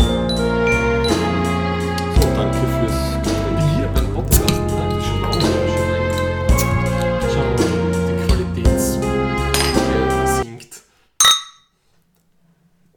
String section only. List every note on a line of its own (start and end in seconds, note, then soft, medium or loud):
0.37 1.07 C#4 medium
0.37 1.41 F4 medium
0.37 1.06 A#4 loud
1.09 2.13 C4 medium
1.09 2.13 C#4 medium
1.09 2.17 G#4 medium
2.17 3.21 G3 medium
2.17 3.21 A#3 medium
2.17 3.25 E4 medium
3.26 4.30 G3 soft
3.26 4.30 A#3 soft
3.26 4.03 E4 medium
4.70 5.03 G#4 medium
5.07 5.42 A#4 medium
5.43 6.47 D#4 medium
5.43 6.46 A4 medium
5.43 6.47 C5 medium
6.50 7.54 F4 medium
6.50 7.54 G#4 medium
6.50 6.87 C#5 medium
6.88 7.23 C5 medium
7.23 7.58 A#4 medium
7.60 8.63 C#4 medium
7.60 8.63 F4 medium
7.60 8.36 A#4 medium
9.03 9.71 C4 medium
9.03 9.71 F4 medium
9.03 9.71 G#4 medium
9.75 10.43 A#3 medium
9.75 10.43 E4 medium
9.75 10.43 G4 medium